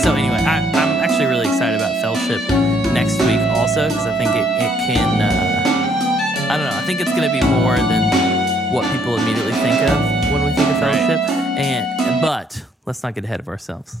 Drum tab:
HH |x-x-x-x-x-x-x-|x-x-x-x-x-x-x-|x-x-x-x-x-x-x-|x-x-x-x-------|
SD |----o-------o-|----o---------|--o-o-----o---|----o---o-oooo|
BD |o-o-----------|o-o-----------|o-o-----------|o-o-----------|

HH |x-x-x-x-x-x-x-|
SD |--o-o-------o-|
BD |o-o-----------|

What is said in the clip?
So anyway, I, I'm actually really excited about fellowship next week also because I think it, it can uh, I don't know, I think it's gonna be more than what people immediately think of when we think of Right. fellowship. And but let's not get ahead of ourselves.